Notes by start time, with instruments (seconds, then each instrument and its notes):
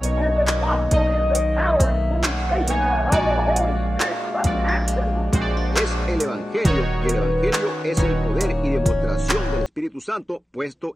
Already playing: 808-style bass B1, synth keys B2 A#3 D#4 C#5, clean electric guitar B2 C#4 F#4
0.03 soft synth lead D#5, closed hi-hat
0.47 clean electric guitar D#3 A#3 C#4, clap, closed hi-hat
0.91 808-style bass B1, synth keys B2 A#3 D#4 D#5, clean electric guitar A#3, soft synth lead D#5, kick, closed hi-hat
1.35 clean electric guitar D#3, closed hi-hat
1.80 808-style bass B1, clean electric guitar A#3, soft synth lead E5, kick, closed hi-hat
2.24 clean electric guitar D#3 A#3 C#4, soft synth lead F#5, clap, closed hi-hat
2.68 synth keys B2 A#3 D#4 C#5, soft synth lead G#5, closed hi-hat
3.11 808-style bass A#1, synth keys A#2 G#3 F#4 D5, clean electric guitar A#2 F#4, kick, closed hi-hat
3.56 soft synth lead F5, closed hi-hat
4.00 clean electric guitar G#3 D4 F#4, clap, closed hi-hat
4.44 808-style bass A#1, synth keys A#2 G#3 F#4 D5, clean electric guitar C4, kick, closed hi-hat
4.69 clean electric guitar D4
4.88 clean electric guitar G#3, closed hi-hat
5.32 808-style bass A#1, synth keys A#2 G#3 F#4 C5, clean electric guitar C4, kick, closed hi-hat
5.42 synth keys D5
5.57 clean electric guitar D4
5.77 clean electric guitar G#3 D4 F#4, clap, closed hi-hat
6.20 closed hi-hat
6.64 808-style bass D#1, synth keys D#3 D#4 F#4 C#5, clean electric guitar D#3 F#4, soft synth lead A#4, kick, closed hi-hat
7.05 soft synth lead A#4
7.09 soft synth lead B4, closed hi-hat
7.53 clean electric guitar C#4 F#4, clap, closed hi-hat
7.97 808-style bass D#1, synth keys D#3 D#4 E4 C#5, clean electric guitar C#4, soft synth lead B4, kick, closed hi-hat
8.05 synth keys F#4
8.41 clean electric guitar A#3, soft synth lead C#5, closed hi-hat
8.86 808-style bass C#1, clean electric guitar C#4, kick, closed hi-hat
9.29 clean electric guitar A#3 C#4 F#4, clap, closed hi-hat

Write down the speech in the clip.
and the gospel is the power and demonstration of the Holy Spirit put in action. Es el Evangelio y el Evangelio es el poder y demostración del Espíritu Santo puesto